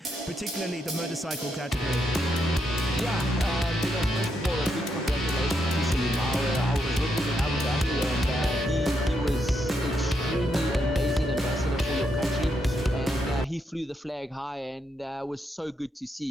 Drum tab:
RD |----------------|x-x-x-x-x-x-x-x-|x-x-x-x-x-x-x-x-|x-x-x-x-x-x-x-x-|
HH |x---x---x---x---|----------------|----------------|----------------|
SD |----------------|----o-------o---|----o--o----o---|--o-o--o----o---|
BD |----------------|o-------o-------|o-o---o---o-----|o-------o-------|

RD |x-x-x-x-x-x-x-x-|----------------|----------------|----------------|
HH |----------------|o---o---o---o---|o---o---o---o---|o---o---o---o---|
SD |----o-------o---|----o-------o-o-|----o----o--o---|----o----o--o---|
BD |o-o---o---o---o-|o-----o-o-o-----|o-----o-o-o-----|o-----o-o-o-----|